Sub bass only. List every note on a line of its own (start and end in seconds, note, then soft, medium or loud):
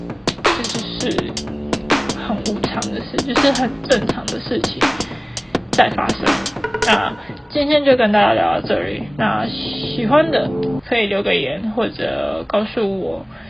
0.10 0.81 D#1 loud
0.82 1.17 A#1 loud
1.18 1.94 D2 loud
1.94 2.26 C#2 loud
2.27 2.99 C2 loud
3.00 4.08 A1 loud
4.09 5.17 F1 loud
5.18 5.90 D#1 loud
5.91 6.45 C2 medium
6.46 6.99 D#1 loud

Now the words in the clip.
其实是很无常的事，就是很正常的事情在发生。那今天就跟大家聊到这里。那喜欢的可以留个言，或者告诉我